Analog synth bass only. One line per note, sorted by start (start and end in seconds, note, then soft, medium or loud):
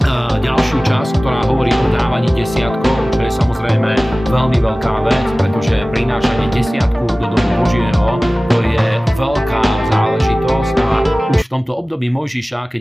0.01 0.26 A1 loud
0.30 0.55 A1 medium
0.58 0.83 A1 medium
0.86 0.99 A2 loud
1.14 1.40 A1 medium
1.42 1.68 A1 loud
1.71 1.84 A1 medium
1.85 1.98 A1 medium
1.99 2.12 A1 medium
2.28 2.53 A1 medium
2.56 2.68 A1 loud
2.84 3.09 A1 medium
3.12 3.38 A1 medium
3.41 3.66 A1 loud
3.69 3.94 A2 loud
3.97 4.10 A1 medium
4.12 4.24 A1 medium
4.26 4.51 A1 medium
4.54 4.79 G1 loud
4.83 5.08 G1 medium
5.11 5.36 G1 medium
5.39 5.52 G2 medium
5.67 5.92 G1 medium
5.95 6.21 G1 loud
6.24 6.37 G1 medium
6.38 6.51 G1 medium
6.52 6.65 G1 medium
6.80 7.06 A#1 medium
7.09 7.21 A#1 medium
7.37 7.62 A#1 medium
7.65 7.91 A#1 medium
7.94 8.06 A#1 medium
8.22 8.47 A#1 medium
8.50 8.63 A#2 medium
8.65 8.77 D2 medium
8.79 9.04 A#2 medium
9.07 9.32 A1 loud
9.35 9.60 A1 medium
9.64 9.89 A1 medium
9.92 10.04 A2 loud
10.20 10.45 A1 medium
10.49 10.74 A1 loud
10.77 10.89 A1 medium
10.91 11.03 A1 medium
11.05 11.18 A1 medium
11.33 11.42 A1 medium